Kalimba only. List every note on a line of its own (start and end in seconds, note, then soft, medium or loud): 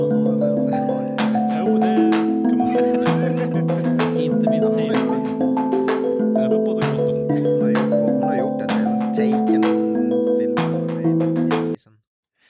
0.00 0.10 D3 medium
0.00 0.26 D4 medium
0.00 0.41 B4 medium
0.11 0.26 A3 medium
0.26 0.73 C5 medium
0.41 0.88 D5 medium
0.57 0.88 C4 medium
0.73 1.19 G5 medium
0.89 1.20 C5 medium
1.19 1.51 A3 medium
1.35 1.80 F#5 medium
1.66 1.97 A3 medium
1.66 2.13 A4 medium
1.82 2.29 F#5 medium
1.97 2.13 E4 medium
2.29 2.75 C4 medium
2.45 2.76 B3 medium
2.60 3.07 F#5 medium
2.75 3.07 B4 medium
3.07 3.38 E3 medium
3.23 3.68 C5 medium
3.54 3.85 E3 medium
3.70 4.16 C5 medium
3.85 4.01 B3 medium
4.00 4.47 A4 medium
4.16 4.63 B4 medium
4.31 4.63 A3 medium
4.47 4.94 E5 medium
4.62 4.94 A4 medium
4.93 5.25 C4 medium
5.09 5.56 A5 medium
5.41 5.72 C4 medium
5.41 5.88 C5 medium
5.57 6.04 A5 medium
5.73 5.88 G4 medium
5.88 6.35 A4 medium
6.04 6.51 B4 medium
6.20 6.51 A3 medium
6.36 6.82 E5 medium
6.51 6.82 A4 medium
6.82 7.13 D3 medium
6.98 7.44 B4 medium
7.29 7.61 D3 medium
7.29 7.76 D4 medium
7.45 7.92 B4 medium
7.61 7.76 A3 medium
7.76 8.23 C5 medium
7.92 8.39 D5 medium
8.08 8.39 C4 medium
8.23 8.70 G5 medium
8.38 8.70 C5 medium
8.70 9.02 A3 medium
8.86 9.32 F#5 medium
9.17 9.49 A3 medium
9.17 9.65 A4 medium
9.33 9.80 F#5 medium
9.49 9.64 E4 medium
9.64 10.10 B4 medium
9.95 10.27 B3 medium
10.11 10.26 B4 medium
10.27 10.59 B4 medium
10.58 10.90 E3 medium
10.74 11.19 C5 medium
11.05 11.37 E3 medium
11.05 11.52 E4 medium
11.21 11.68 C5 medium
11.37 11.53 B3 medium
11.52 11.75 A4 medium